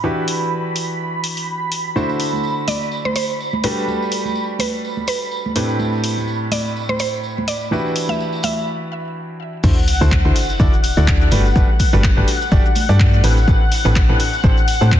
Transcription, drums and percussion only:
0.28 open hi-hat
0.76 open hi-hat
1.24 open hi-hat
1.37 open hi-hat
1.72 open hi-hat
1.96 tambourine, high conga
2.09 tambourine
2.20 open hi-hat, tambourine
2.33 tambourine, high conga
2.43 tambourine
2.68 open hi-hat, tambourine, high conga
2.81 tambourine
2.91 tambourine
3.05 high conga
3.16 open hi-hat, tambourine
3.29 tambourine
3.40 tambourine
3.53 high conga
3.63 open hi-hat, tambourine
3.78 tambourine
3.88 tambourine, high conga
4.02 tambourine
4.12 open hi-hat, tambourine
4.25 tambourine, high conga
4.35 tambourine
4.59 open hi-hat, tambourine, high conga
4.72 tambourine
4.84 tambourine
4.97 high conga
5.07 open hi-hat, tambourine
5.22 tambourine
5.31 tambourine
5.46 high conga
5.55 open hi-hat, tambourine
5.69 tambourine
5.79 tambourine, high conga
5.93 tambourine
6.04 open hi-hat, tambourine
6.17 tambourine, high conga
6.27 tambourine
6.51 open hi-hat, tambourine, high conga
6.65 tambourine
6.76 tambourine
6.89 high conga
6.99 open hi-hat, tambourine
7.13 tambourine
7.23 tambourine
7.38 high conga
7.48 open hi-hat, tambourine
7.61 tambourine
7.71 tambourine, high conga
7.86 tambourine
7.96 open hi-hat, tambourine
8.08 tambourine, high conga
8.20 tambourine
8.33 tambourine
8.43 open hi-hat, tambourine, high conga
8.57 tambourine
9.63 kick, crash, tambourine, cabasa
9.87 open hi-hat, tambourine, cabasa
10.01 tambourine, high conga, cabasa
10.12 kick, clap, tambourine, cabasa
10.36 open hi-hat, tambourine, cabasa
10.49 tambourine, cabasa
10.60 kick, cabasa
10.73 cabasa
10.84 open hi-hat, tambourine, cabasa
10.96 tambourine, high conga, cabasa
11.08 kick, clap, cabasa
11.21 cabasa
11.31 open hi-hat, tambourine, high conga, cabasa
11.45 tambourine, cabasa
11.56 kick, tambourine, cabasa
11.79 kick, open hi-hat, tambourine, cabasa
11.93 tambourine, high conga, cabasa
12.03 kick, clap, tambourine, cabasa
12.28 open hi-hat, tambourine, cabasa
12.41 tambourine, cabasa
12.52 kick, tambourine, cabasa
12.65 cabasa
12.75 open hi-hat, tambourine, high conga, cabasa
12.89 tambourine, cabasa
13.00 kick, clap, tambourine, cabasa
13.13 high conga, cabasa
13.24 open hi-hat, tambourine, cabasa
13.37 tambourine, cabasa
13.47 kick, tambourine, cabasa
13.71 open hi-hat, tambourine, cabasa
13.84 tambourine, high conga, cabasa
13.96 kick, clap, tambourine, cabasa
14.20 open hi-hat, tambourine, cabasa
14.33 tambourine, cabasa
14.44 kick, tambourine, cabasa
14.57 cabasa
14.68 open hi-hat, tambourine, cabasa
14.81 tambourine, high conga, cabasa
14.92 kick, clap, tambourine, cabasa

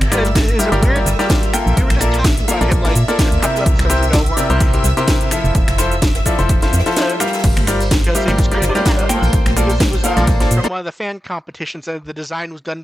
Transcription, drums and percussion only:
0.01 finger snap, snare, closed hi-hat, cabasa
0.11 finger snap, snare, closed hi-hat, open hi-hat, cabasa
0.25 closed hi-hat, cabasa
0.35 kick, snare, closed hi-hat, cabasa
0.48 closed hi-hat, cabasa
0.59 closed hi-hat, open hi-hat, cabasa
0.72 closed hi-hat, cabasa
0.82 kick, closed hi-hat, cabasa
0.96 closed hi-hat, cabasa
1.06 snare, closed hi-hat, open hi-hat, cabasa
1.19 snare, closed hi-hat, cabasa
1.29 kick, snare, closed hi-hat, cabasa
1.43 closed hi-hat, cabasa
1.53 finger snap, closed hi-hat, open hi-hat, cabasa
1.67 cabasa
1.77 kick, closed hi-hat, cabasa
1.90 finger snap, snare, closed hi-hat, cabasa
2.01 finger snap, closed hi-hat, open hi-hat, cabasa
2.14 closed hi-hat, cabasa
2.24 kick, snare, closed hi-hat, cabasa
2.37 snare, closed hi-hat, cabasa
2.47 closed hi-hat, open hi-hat, cabasa
2.61 closed hi-hat, cabasa
2.71 kick, closed hi-hat, cabasa
2.85 snare, closed hi-hat, cabasa
2.95 closed hi-hat, open hi-hat, cabasa
3.08 closed hi-hat, cabasa
3.19 kick, snare, closed hi-hat, cabasa
3.32 closed hi-hat, cabasa
3.43 finger snap, closed hi-hat, open hi-hat, cabasa
3.56 snare, cabasa
3.66 kick, closed hi-hat, cabasa
3.79 finger snap, snare, closed hi-hat, cabasa
3.89 finger snap, snare, closed hi-hat, open hi-hat, cabasa
4.03 closed hi-hat, cabasa
4.13 kick, snare, closed hi-hat, cabasa
4.26 closed hi-hat, cabasa
4.37 closed hi-hat, open hi-hat, cabasa
4.50 closed hi-hat, cabasa
4.60 kick, closed hi-hat, cabasa
4.73 closed hi-hat, cabasa
4.84 snare, closed hi-hat, open hi-hat, cabasa
4.97 snare, closed hi-hat, cabasa
5.08 kick, snare, closed hi-hat, cabasa
5.21 closed hi-hat, cabasa
5.31 finger snap, closed hi-hat, open hi-hat, cabasa
5.45 closed hi-hat, cabasa
5.55 kick, closed hi-hat, cabasa
5.68 finger snap, snare, closed hi-hat, cabasa
5.78 finger snap, snare, closed hi-hat, open hi-hat, cabasa
5.92 closed hi-hat, cabasa
6.02 kick, snare, closed hi-hat, cabasa
6.15 snare, closed hi-hat, cabasa
6.26 kick, closed hi-hat, open hi-hat, cabasa
6.39 snare, closed hi-hat, cabasa
6.49 kick, closed hi-hat, cabasa
6.62 snare, closed hi-hat, cabasa
6.73 snare, closed hi-hat, open hi-hat, cabasa
6.79 snare, closed hi-hat
6.86 snare, closed hi-hat, cabasa
6.91 snare, closed hi-hat
6.96 snare, closed hi-hat, cabasa
7.09 closed hi-hat, cabasa
7.20 finger snap, snare, closed hi-hat, open hi-hat, cabasa
7.27 snare, closed hi-hat
7.33 snare, closed hi-hat, cabasa
7.38 snare, closed hi-hat
7.44 kick, closed hi-hat, crash, tambourine, cabasa
7.57 finger snap, snare, closed hi-hat, tambourine, high conga, cabasa
7.67 finger snap, snare, closed hi-hat, open hi-hat, cabasa
7.80 closed hi-hat, tambourine, cabasa
7.91 kick, snare, closed hi-hat, tambourine, high conga, cabasa
8.04 closed hi-hat, tambourine, cabasa
8.14 closed hi-hat, open hi-hat, cabasa
8.28 closed hi-hat, tambourine, high conga, cabasa
8.38 kick, closed hi-hat, tambourine, cabasa
8.52 closed hi-hat, tambourine, cabasa
8.62 snare, closed hi-hat, open hi-hat, cabasa
8.75 snare, closed hi-hat, tambourine, high conga, cabasa
8.85 kick, snare, closed hi-hat, tambourine, cabasa
8.99 closed hi-hat, tambourine, cabasa
9.09 finger snap, closed hi-hat, open hi-hat, high conga, cabasa
9.23 tambourine, cabasa
9.33 kick, closed hi-hat, tambourine, cabasa
9.46 finger snap, snare, closed hi-hat, tambourine, high conga, cabasa
9.56 finger snap, closed hi-hat, open hi-hat, cabasa
9.70 closed hi-hat, tambourine, cabasa
9.80 kick, snare, closed hi-hat, tambourine, high conga, cabasa
9.93 snare, closed hi-hat, tambourine, cabasa
10.04 closed hi-hat, open hi-hat, cabasa
10.17 closed hi-hat, tambourine, high conga, cabasa
10.27 kick, closed hi-hat, tambourine, cabasa
10.40 snare, closed hi-hat, tambourine, cabasa
10.51 closed hi-hat, open hi-hat, cabasa
10.63 closed hi-hat, tambourine, high conga, cabasa

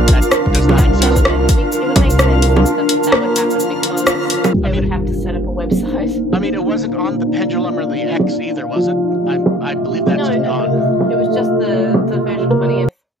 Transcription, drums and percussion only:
0.08 kick, open hi-hat
0.22 shaker
0.31 cross-stick, shaker
0.46 kick
0.55 open hi-hat
0.69 low bongo
0.78 kick, shaker
1.02 open hi-hat
1.16 kick, shaker
1.25 cross-stick
1.49 kick, open hi-hat, shaker
1.72 shaker
1.96 kick, open hi-hat, low bongo
2.10 shaker
2.19 cross-stick, shaker
2.42 open hi-hat
2.56 low bongo
2.66 shaker
2.89 open hi-hat
3.03 shaker
3.12 cross-stick
3.36 open hi-hat, shaker
3.50 shaker
3.60 shaker
3.83 open hi-hat
3.97 shaker
4.07 cross-stick, shaker
4.30 open hi-hat
4.44 low bongo, shaker
5.71 low bongo
6.32 low bongo
8.19 low bongo
9.46 low bongo
10.06 low bongo
11.00 low bongo
11.94 low bongo

